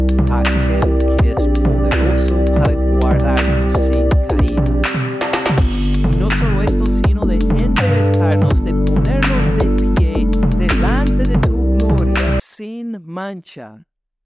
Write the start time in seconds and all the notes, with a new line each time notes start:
Already playing: C2 C4 G4 D5
0.09 closed hi-hat
0.19 mid tom
0.27 closed hi-hat
0.46 clap, closed hi-hat
0.55 mid tom
0.82 C2, closed hi-hat
1.00 closed hi-hat
1.19 kick, closed hi-hat
1.37 A#1
1.55 closed hi-hat
1.65 mid tom
1.92 C2, clap, closed hi-hat
2.02 mid tom
2.28 closed hi-hat
2.47 closed hi-hat
2.56 mid tom
2.65 C2, kick, closed hi-hat
3.02 closed hi-hat
3.11 mid tom
3.20 closed hi-hat
3.38 clap, closed hi-hat
3.48 mid tom
3.75 C2, closed hi-hat
3.93 closed hi-hat
4.11 kick, closed hi-hat
4.29 A#1, closed hi-hat
4.39 kick
4.48 closed hi-hat
4.58 mid tom
4.66 closed hi-hat
4.85 clap, closed hi-hat
4.94 mid tom
5.21 snare, closed hi-hat
5.33 snare
5.40 closed hi-hat
5.46 snare, mid tom
5.57 G1 G3 D4 A4, kick, closed hi-hat, crash
5.94 closed hi-hat
6.04 mid tom
6.13 closed hi-hat
6.31 clap, closed hi-hat
6.41 mid tom
6.67 G1, closed hi-hat
6.86 closed hi-hat
7.04 kick, closed hi-hat
7.22 F1
7.41 closed hi-hat
7.50 mid tom
7.59 closed hi-hat
7.77 G2, clap, closed hi-hat
7.87 mid tom
8.14 closed hi-hat
8.32 closed hi-hat
8.42 mid tom
8.51 G1, kick, closed hi-hat
8.87 closed hi-hat
8.96 mid tom
9.05 closed hi-hat
9.23 clap, closed hi-hat
9.33 mid tom
9.35 mid tom
9.37 mid tom
9.40 mid tom
9.42 mid tom
9.44 mid tom
9.47 mid tom
9.49 mid tom
9.60 G1, closed hi-hat
9.78 closed hi-hat
9.96 kick, closed hi-hat
10.15 F1
10.33 closed hi-hat
10.43 mid tom
10.52 closed hi-hat
10.70 G1, clap, closed hi-hat
10.80 mid tom
10.88 closed hi-hat
11.07 closed hi-hat
11.25 closed hi-hat
11.35 mid tom
11.43 C2 C4 G4 D5, kick, closed hi-hat
11.80 closed hi-hat
11.90 mid tom
11.98 closed hi-hat
12.16 clap, closed hi-hat
12.26 mid tom